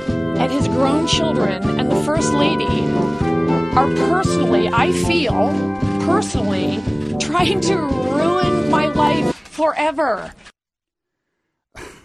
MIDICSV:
0, 0, Header, 1, 8, 480
1, 0, Start_track
1, 0, Key_signature, 0, "major"
1, 0, Tempo, 521648
1, 75, Time_signature, 2, 2, 24, 8
1, 8578, End_track
2, 0, Start_track
2, 0, Title_t, "Piccolo"
2, 0, Program_c, 0, 72
2, 0, Note_on_c, 0, 84, 70
2, 557, Note_on_c, 0, 81, 76
2, 570, Note_off_c, 0, 84, 0
2, 931, Note_on_c, 0, 83, 61
2, 945, Note_off_c, 0, 81, 0
2, 1265, Note_off_c, 0, 83, 0
2, 1271, Note_on_c, 0, 84, 70
2, 1326, Note_off_c, 0, 84, 0
2, 1513, Note_on_c, 0, 86, 78
2, 1568, Note_off_c, 0, 86, 0
2, 1762, Note_on_c, 0, 81, 67
2, 1817, Note_off_c, 0, 81, 0
2, 1995, Note_on_c, 0, 83, 79
2, 2919, Note_off_c, 0, 83, 0
2, 2950, Note_on_c, 0, 79, 87
2, 3176, Note_off_c, 0, 79, 0
2, 3197, Note_on_c, 0, 81, 82
2, 3426, Note_on_c, 0, 83, 86
2, 3440, Note_off_c, 0, 81, 0
2, 3665, Note_off_c, 0, 83, 0
2, 3671, Note_on_c, 0, 84, 78
2, 3785, Note_off_c, 0, 84, 0
2, 3792, Note_on_c, 0, 88, 83
2, 3902, Note_off_c, 0, 88, 0
2, 3907, Note_on_c, 0, 86, 84
2, 4134, Note_off_c, 0, 86, 0
2, 4148, Note_on_c, 0, 84, 77
2, 4375, Note_off_c, 0, 84, 0
2, 4383, Note_on_c, 0, 83, 76
2, 4439, Note_off_c, 0, 83, 0
2, 4632, Note_on_c, 0, 81, 69
2, 4687, Note_off_c, 0, 81, 0
2, 4876, Note_on_c, 0, 79, 69
2, 6280, Note_off_c, 0, 79, 0
2, 6800, Note_on_c, 0, 81, 63
2, 6855, Note_off_c, 0, 81, 0
2, 7038, Note_on_c, 0, 83, 56
2, 7274, Note_on_c, 0, 84, 65
2, 7288, Note_off_c, 0, 83, 0
2, 7514, Note_on_c, 0, 86, 70
2, 7527, Note_off_c, 0, 84, 0
2, 8230, Note_off_c, 0, 86, 0
2, 8236, Note_on_c, 0, 83, 77
2, 8571, Note_off_c, 0, 83, 0
2, 8578, End_track
3, 0, Start_track
3, 0, Title_t, "Trumpet section"
3, 0, Program_c, 1, 61
3, 0, Note_on_c, 1, 72, 77
3, 521, Note_off_c, 1, 72, 0
3, 572, Note_on_c, 1, 69, 84
3, 919, Note_on_c, 1, 71, 79
3, 923, Note_off_c, 1, 69, 0
3, 1277, Note_off_c, 1, 71, 0
3, 1279, Note_on_c, 1, 72, 90
3, 1386, Note_off_c, 1, 72, 0
3, 1524, Note_on_c, 1, 74, 97
3, 1630, Note_off_c, 1, 74, 0
3, 1767, Note_on_c, 1, 69, 76
3, 1873, Note_off_c, 1, 69, 0
3, 2004, Note_on_c, 1, 71, 94
3, 2923, Note_off_c, 1, 71, 0
3, 2952, Note_on_c, 1, 67, 93
3, 3177, Note_off_c, 1, 67, 0
3, 3204, Note_on_c, 1, 69, 97
3, 3423, Note_off_c, 1, 69, 0
3, 3450, Note_on_c, 1, 71, 104
3, 3683, Note_off_c, 1, 71, 0
3, 3686, Note_on_c, 1, 72, 95
3, 3801, Note_off_c, 1, 72, 0
3, 3809, Note_on_c, 1, 76, 96
3, 3860, Note_off_c, 1, 76, 0
3, 3920, Note_on_c, 1, 74, 97
3, 4141, Note_off_c, 1, 74, 0
3, 4161, Note_on_c, 1, 72, 95
3, 4398, Note_off_c, 1, 72, 0
3, 4405, Note_on_c, 1, 71, 84
3, 4511, Note_off_c, 1, 71, 0
3, 4646, Note_on_c, 1, 69, 71
3, 4752, Note_off_c, 1, 69, 0
3, 4866, Note_on_c, 1, 67, 72
3, 6275, Note_off_c, 1, 67, 0
3, 6799, Note_on_c, 1, 69, 74
3, 6906, Note_off_c, 1, 69, 0
3, 7048, Note_on_c, 1, 71, 60
3, 7266, Note_off_c, 1, 71, 0
3, 7284, Note_on_c, 1, 72, 78
3, 7391, Note_off_c, 1, 72, 0
3, 7521, Note_on_c, 1, 74, 87
3, 8202, Note_off_c, 1, 74, 0
3, 8234, Note_on_c, 1, 71, 91
3, 8570, Note_off_c, 1, 71, 0
3, 8578, End_track
4, 0, Start_track
4, 0, Title_t, "Woodwind section"
4, 0, Program_c, 2, 71
4, 76, Note_on_c, 2, 67, 57
4, 81, Note_on_c, 2, 76, 54
4, 999, Note_off_c, 2, 67, 0
4, 1001, Note_off_c, 2, 76, 0
4, 1033, Note_on_c, 2, 67, 55
4, 1035, Note_on_c, 2, 77, 63
4, 1480, Note_off_c, 2, 67, 0
4, 1510, Note_off_c, 2, 77, 0
4, 1511, Note_on_c, 2, 67, 62
4, 1521, Note_on_c, 2, 77, 66
4, 1960, Note_off_c, 2, 67, 0
4, 1965, Note_off_c, 2, 77, 0
4, 1993, Note_on_c, 2, 67, 72
4, 1999, Note_on_c, 2, 77, 77
4, 2917, Note_off_c, 2, 67, 0
4, 2920, Note_off_c, 2, 77, 0
4, 2949, Note_on_c, 2, 72, 77
4, 2950, Note_on_c, 2, 67, 72
4, 3876, Note_off_c, 2, 67, 0
4, 3900, Note_off_c, 2, 72, 0
4, 3911, Note_on_c, 2, 65, 75
4, 3912, Note_on_c, 2, 72, 71
4, 4709, Note_off_c, 2, 65, 0
4, 4709, Note_off_c, 2, 72, 0
4, 4866, Note_on_c, 2, 64, 55
4, 4872, Note_on_c, 2, 72, 60
4, 5794, Note_off_c, 2, 64, 0
4, 5797, Note_off_c, 2, 72, 0
4, 5843, Note_on_c, 2, 62, 51
4, 5843, Note_on_c, 2, 71, 51
4, 6560, Note_off_c, 2, 62, 0
4, 6560, Note_off_c, 2, 71, 0
4, 6802, Note_on_c, 2, 64, 54
4, 6805, Note_on_c, 2, 72, 55
4, 7246, Note_off_c, 2, 64, 0
4, 7247, Note_off_c, 2, 72, 0
4, 7280, Note_on_c, 2, 64, 57
4, 7280, Note_on_c, 2, 72, 56
4, 7725, Note_off_c, 2, 64, 0
4, 7725, Note_off_c, 2, 72, 0
4, 7770, Note_on_c, 2, 65, 57
4, 7770, Note_on_c, 2, 71, 57
4, 8210, Note_off_c, 2, 65, 0
4, 8210, Note_off_c, 2, 71, 0
4, 8229, Note_on_c, 2, 65, 64
4, 8234, Note_on_c, 2, 71, 65
4, 8578, Note_off_c, 2, 65, 0
4, 8578, Note_off_c, 2, 71, 0
4, 8578, End_track
5, 0, Start_track
5, 0, Title_t, "French horn section"
5, 0, Program_c, 3, 60
5, 297, Note_on_c, 3, 64, 51
5, 298, Note_on_c, 3, 67, 53
5, 299, Note_on_c, 3, 55, 45
5, 387, Note_off_c, 3, 64, 0
5, 388, Note_off_c, 3, 67, 0
5, 389, Note_off_c, 3, 55, 0
5, 778, Note_on_c, 3, 55, 55
5, 779, Note_on_c, 3, 64, 50
5, 786, Note_on_c, 3, 67, 51
5, 868, Note_off_c, 3, 55, 0
5, 869, Note_off_c, 3, 64, 0
5, 874, Note_off_c, 3, 67, 0
5, 1259, Note_on_c, 3, 65, 54
5, 1260, Note_on_c, 3, 55, 55
5, 1264, Note_on_c, 3, 67, 51
5, 1349, Note_off_c, 3, 55, 0
5, 1349, Note_off_c, 3, 65, 0
5, 1353, Note_off_c, 3, 67, 0
5, 1736, Note_on_c, 3, 55, 64
5, 1736, Note_on_c, 3, 65, 61
5, 1737, Note_on_c, 3, 67, 60
5, 1827, Note_off_c, 3, 55, 0
5, 1827, Note_off_c, 3, 65, 0
5, 1827, Note_off_c, 3, 67, 0
5, 2214, Note_on_c, 3, 55, 60
5, 2216, Note_on_c, 3, 65, 64
5, 2217, Note_on_c, 3, 67, 65
5, 2305, Note_off_c, 3, 55, 0
5, 2307, Note_off_c, 3, 65, 0
5, 2307, Note_off_c, 3, 67, 0
5, 2707, Note_on_c, 3, 65, 60
5, 2708, Note_on_c, 3, 67, 64
5, 2710, Note_on_c, 3, 55, 65
5, 2795, Note_off_c, 3, 65, 0
5, 2796, Note_off_c, 3, 67, 0
5, 2797, Note_off_c, 3, 55, 0
5, 3183, Note_on_c, 3, 60, 59
5, 3183, Note_on_c, 3, 67, 69
5, 3189, Note_on_c, 3, 55, 65
5, 3272, Note_off_c, 3, 60, 0
5, 3273, Note_off_c, 3, 67, 0
5, 3277, Note_off_c, 3, 55, 0
5, 3661, Note_on_c, 3, 67, 61
5, 3664, Note_on_c, 3, 55, 65
5, 3667, Note_on_c, 3, 60, 65
5, 3750, Note_off_c, 3, 67, 0
5, 3753, Note_off_c, 3, 55, 0
5, 3755, Note_off_c, 3, 60, 0
5, 4144, Note_on_c, 3, 60, 56
5, 4145, Note_on_c, 3, 65, 59
5, 4146, Note_on_c, 3, 57, 59
5, 4233, Note_off_c, 3, 60, 0
5, 4234, Note_off_c, 3, 65, 0
5, 4235, Note_off_c, 3, 57, 0
5, 4621, Note_on_c, 3, 57, 54
5, 4625, Note_on_c, 3, 60, 50
5, 4625, Note_on_c, 3, 65, 58
5, 4711, Note_off_c, 3, 57, 0
5, 4714, Note_off_c, 3, 60, 0
5, 4714, Note_off_c, 3, 65, 0
5, 5102, Note_on_c, 3, 55, 47
5, 5106, Note_on_c, 3, 64, 48
5, 5107, Note_on_c, 3, 60, 48
5, 5191, Note_off_c, 3, 55, 0
5, 5195, Note_off_c, 3, 64, 0
5, 5196, Note_off_c, 3, 60, 0
5, 5597, Note_on_c, 3, 60, 50
5, 5599, Note_on_c, 3, 64, 47
5, 5603, Note_on_c, 3, 55, 45
5, 5683, Note_off_c, 3, 60, 0
5, 5685, Note_off_c, 3, 64, 0
5, 5688, Note_off_c, 3, 55, 0
5, 6074, Note_on_c, 3, 59, 43
5, 6077, Note_on_c, 3, 62, 44
5, 6081, Note_on_c, 3, 55, 43
5, 6161, Note_off_c, 3, 59, 0
5, 6163, Note_off_c, 3, 62, 0
5, 6166, Note_off_c, 3, 55, 0
5, 6547, Note_on_c, 3, 59, 43
5, 6547, Note_on_c, 3, 62, 44
5, 6552, Note_on_c, 3, 55, 45
5, 6635, Note_off_c, 3, 59, 0
5, 6635, Note_off_c, 3, 62, 0
5, 6639, Note_off_c, 3, 55, 0
5, 7035, Note_on_c, 3, 60, 45
5, 7036, Note_on_c, 3, 55, 48
5, 7038, Note_on_c, 3, 64, 45
5, 7121, Note_off_c, 3, 60, 0
5, 7122, Note_off_c, 3, 55, 0
5, 7124, Note_off_c, 3, 64, 0
5, 7516, Note_on_c, 3, 60, 51
5, 7517, Note_on_c, 3, 55, 54
5, 7520, Note_on_c, 3, 64, 54
5, 7602, Note_off_c, 3, 60, 0
5, 7603, Note_off_c, 3, 55, 0
5, 7606, Note_off_c, 3, 64, 0
5, 8000, Note_on_c, 3, 65, 55
5, 8001, Note_on_c, 3, 59, 51
5, 8002, Note_on_c, 3, 55, 48
5, 8086, Note_off_c, 3, 65, 0
5, 8087, Note_off_c, 3, 55, 0
5, 8087, Note_off_c, 3, 59, 0
5, 8463, Note_on_c, 3, 59, 58
5, 8470, Note_on_c, 3, 55, 62
5, 8470, Note_on_c, 3, 65, 53
5, 8553, Note_off_c, 3, 59, 0
5, 8558, Note_off_c, 3, 55, 0
5, 8558, Note_off_c, 3, 65, 0
5, 8578, End_track
6, 0, Start_track
6, 0, Title_t, "Trombone section"
6, 0, Program_c, 4, 61
6, 308, Note_on_c, 4, 55, 61
6, 313, Note_on_c, 4, 52, 58
6, 394, Note_off_c, 4, 55, 0
6, 398, Note_off_c, 4, 52, 0
6, 797, Note_on_c, 4, 55, 59
6, 799, Note_on_c, 4, 52, 65
6, 880, Note_off_c, 4, 55, 0
6, 881, Note_off_c, 4, 52, 0
6, 1264, Note_on_c, 4, 55, 69
6, 1265, Note_on_c, 4, 53, 66
6, 1351, Note_off_c, 4, 55, 0
6, 1352, Note_off_c, 4, 53, 0
6, 1727, Note_on_c, 4, 53, 71
6, 1728, Note_on_c, 4, 55, 70
6, 1820, Note_off_c, 4, 53, 0
6, 1821, Note_off_c, 4, 55, 0
6, 2222, Note_on_c, 4, 53, 74
6, 2226, Note_on_c, 4, 55, 70
6, 2310, Note_off_c, 4, 53, 0
6, 2313, Note_off_c, 4, 55, 0
6, 2712, Note_on_c, 4, 55, 76
6, 2723, Note_on_c, 4, 53, 78
6, 2797, Note_off_c, 4, 55, 0
6, 2804, Note_off_c, 4, 53, 0
6, 3203, Note_on_c, 4, 60, 83
6, 3205, Note_on_c, 4, 52, 81
6, 3284, Note_off_c, 4, 60, 0
6, 3285, Note_off_c, 4, 52, 0
6, 3658, Note_on_c, 4, 52, 73
6, 3663, Note_on_c, 4, 60, 76
6, 3748, Note_off_c, 4, 52, 0
6, 3751, Note_off_c, 4, 60, 0
6, 4140, Note_on_c, 4, 60, 71
6, 4149, Note_on_c, 4, 53, 74
6, 4229, Note_off_c, 4, 60, 0
6, 4235, Note_off_c, 4, 53, 0
6, 4640, Note_on_c, 4, 53, 64
6, 4642, Note_on_c, 4, 60, 65
6, 4722, Note_off_c, 4, 53, 0
6, 4724, Note_off_c, 4, 60, 0
6, 5112, Note_on_c, 4, 60, 56
6, 5121, Note_on_c, 4, 52, 52
6, 5197, Note_off_c, 4, 60, 0
6, 5203, Note_off_c, 4, 52, 0
6, 5596, Note_on_c, 4, 60, 57
6, 5600, Note_on_c, 4, 52, 52
6, 5680, Note_off_c, 4, 60, 0
6, 5682, Note_off_c, 4, 52, 0
6, 6064, Note_on_c, 4, 59, 53
6, 6068, Note_on_c, 4, 50, 53
6, 6152, Note_off_c, 4, 59, 0
6, 6154, Note_off_c, 4, 50, 0
6, 6541, Note_on_c, 4, 59, 52
6, 6546, Note_on_c, 4, 50, 57
6, 6630, Note_off_c, 4, 59, 0
6, 6633, Note_off_c, 4, 50, 0
6, 7027, Note_on_c, 4, 60, 54
6, 7038, Note_on_c, 4, 52, 52
6, 7114, Note_off_c, 4, 60, 0
6, 7121, Note_off_c, 4, 52, 0
6, 7528, Note_on_c, 4, 60, 58
6, 7529, Note_on_c, 4, 52, 57
6, 7607, Note_off_c, 4, 60, 0
6, 7609, Note_off_c, 4, 52, 0
6, 8005, Note_on_c, 4, 59, 63
6, 8013, Note_on_c, 4, 53, 64
6, 8086, Note_off_c, 4, 59, 0
6, 8091, Note_off_c, 4, 53, 0
6, 8473, Note_on_c, 4, 53, 67
6, 8475, Note_on_c, 4, 59, 72
6, 8558, Note_off_c, 4, 53, 0
6, 8560, Note_off_c, 4, 59, 0
6, 8578, End_track
7, 0, Start_track
7, 0, Title_t, "Tuba"
7, 0, Program_c, 5, 58
7, 71, Note_on_c, 5, 40, 65
7, 473, Note_off_c, 5, 40, 0
7, 547, Note_on_c, 5, 40, 68
7, 951, Note_off_c, 5, 40, 0
7, 1032, Note_on_c, 5, 38, 69
7, 1393, Note_off_c, 5, 38, 0
7, 1513, Note_on_c, 5, 38, 70
7, 1914, Note_off_c, 5, 38, 0
7, 1992, Note_on_c, 5, 38, 76
7, 2393, Note_off_c, 5, 38, 0
7, 2477, Note_on_c, 5, 38, 77
7, 2876, Note_off_c, 5, 38, 0
7, 2951, Note_on_c, 5, 40, 92
7, 3353, Note_off_c, 5, 40, 0
7, 3429, Note_on_c, 5, 40, 82
7, 3832, Note_off_c, 5, 40, 0
7, 3909, Note_on_c, 5, 41, 77
7, 4312, Note_off_c, 5, 41, 0
7, 4391, Note_on_c, 5, 41, 71
7, 4793, Note_off_c, 5, 41, 0
7, 4871, Note_on_c, 5, 43, 66
7, 5273, Note_off_c, 5, 43, 0
7, 5349, Note_on_c, 5, 43, 64
7, 5752, Note_off_c, 5, 43, 0
7, 5831, Note_on_c, 5, 43, 56
7, 6233, Note_off_c, 5, 43, 0
7, 6313, Note_on_c, 5, 38, 61
7, 6714, Note_off_c, 5, 38, 0
7, 6795, Note_on_c, 5, 36, 63
7, 7196, Note_off_c, 5, 36, 0
7, 7273, Note_on_c, 5, 31, 61
7, 7638, Note_off_c, 5, 31, 0
7, 7759, Note_on_c, 5, 38, 70
7, 8158, Note_off_c, 5, 38, 0
7, 8240, Note_on_c, 5, 38, 70
7, 8578, Note_off_c, 5, 38, 0
7, 8578, End_track
8, 0, Start_track
8, 0, Title_t, "Drums"
8, 76, Note_on_c, 9, 35, 74
8, 76, Note_on_c, 9, 38, 61
8, 168, Note_off_c, 9, 35, 0
8, 168, Note_off_c, 9, 38, 0
8, 317, Note_on_c, 9, 38, 51
8, 409, Note_off_c, 9, 38, 0
8, 553, Note_on_c, 9, 35, 73
8, 553, Note_on_c, 9, 38, 59
8, 645, Note_off_c, 9, 35, 0
8, 645, Note_off_c, 9, 38, 0
8, 1034, Note_on_c, 9, 35, 77
8, 1126, Note_off_c, 9, 35, 0
8, 1275, Note_on_c, 9, 38, 50
8, 1367, Note_off_c, 9, 38, 0
8, 1512, Note_on_c, 9, 35, 79
8, 1512, Note_on_c, 9, 38, 77
8, 1604, Note_off_c, 9, 35, 0
8, 1604, Note_off_c, 9, 38, 0
8, 1754, Note_on_c, 9, 38, 47
8, 1846, Note_off_c, 9, 38, 0
8, 1987, Note_on_c, 9, 35, 82
8, 1987, Note_on_c, 9, 38, 69
8, 2079, Note_off_c, 9, 35, 0
8, 2079, Note_off_c, 9, 38, 0
8, 2233, Note_on_c, 9, 38, 53
8, 2325, Note_off_c, 9, 38, 0
8, 2467, Note_on_c, 9, 35, 75
8, 2467, Note_on_c, 9, 38, 63
8, 2559, Note_off_c, 9, 35, 0
8, 2559, Note_off_c, 9, 38, 0
8, 2948, Note_on_c, 9, 35, 80
8, 2948, Note_on_c, 9, 49, 29
8, 3040, Note_off_c, 9, 35, 0
8, 3040, Note_off_c, 9, 49, 0
8, 3190, Note_on_c, 9, 38, 52
8, 3282, Note_off_c, 9, 38, 0
8, 3429, Note_on_c, 9, 35, 75
8, 3429, Note_on_c, 9, 38, 74
8, 3521, Note_off_c, 9, 35, 0
8, 3521, Note_off_c, 9, 38, 0
8, 3666, Note_on_c, 9, 38, 50
8, 3758, Note_off_c, 9, 38, 0
8, 3908, Note_on_c, 9, 35, 75
8, 3908, Note_on_c, 9, 38, 67
8, 4000, Note_off_c, 9, 35, 0
8, 4000, Note_off_c, 9, 38, 0
8, 4154, Note_on_c, 9, 38, 56
8, 4246, Note_off_c, 9, 38, 0
8, 4392, Note_on_c, 9, 35, 76
8, 4392, Note_on_c, 9, 38, 60
8, 4484, Note_off_c, 9, 35, 0
8, 4484, Note_off_c, 9, 38, 0
8, 4875, Note_on_c, 9, 35, 75
8, 4967, Note_off_c, 9, 35, 0
8, 5115, Note_on_c, 9, 38, 52
8, 5207, Note_off_c, 9, 38, 0
8, 5356, Note_on_c, 9, 35, 72
8, 5356, Note_on_c, 9, 38, 74
8, 5448, Note_off_c, 9, 35, 0
8, 5448, Note_off_c, 9, 38, 0
8, 5599, Note_on_c, 9, 38, 45
8, 5691, Note_off_c, 9, 38, 0
8, 5838, Note_on_c, 9, 35, 74
8, 5838, Note_on_c, 9, 38, 60
8, 5930, Note_off_c, 9, 35, 0
8, 5930, Note_off_c, 9, 38, 0
8, 6318, Note_on_c, 9, 35, 68
8, 6318, Note_on_c, 9, 38, 71
8, 6410, Note_off_c, 9, 35, 0
8, 6410, Note_off_c, 9, 38, 0
8, 6802, Note_on_c, 9, 35, 79
8, 6802, Note_on_c, 9, 49, 43
8, 6894, Note_off_c, 9, 35, 0
8, 6894, Note_off_c, 9, 49, 0
8, 7036, Note_on_c, 9, 38, 50
8, 7128, Note_off_c, 9, 38, 0
8, 7276, Note_on_c, 9, 35, 65
8, 7276, Note_on_c, 9, 38, 67
8, 7368, Note_off_c, 9, 35, 0
8, 7368, Note_off_c, 9, 38, 0
8, 7516, Note_on_c, 9, 38, 45
8, 7608, Note_off_c, 9, 38, 0
8, 7758, Note_on_c, 9, 35, 72
8, 7758, Note_on_c, 9, 38, 65
8, 7850, Note_off_c, 9, 35, 0
8, 7850, Note_off_c, 9, 38, 0
8, 7994, Note_on_c, 9, 38, 53
8, 8086, Note_off_c, 9, 38, 0
8, 8237, Note_on_c, 9, 35, 75
8, 8237, Note_on_c, 9, 38, 61
8, 8329, Note_off_c, 9, 35, 0
8, 8329, Note_off_c, 9, 38, 0
8, 8578, End_track
0, 0, End_of_file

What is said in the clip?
and his grown children and the First Lady are personally, I feel, personally, trying to ruin my life forever.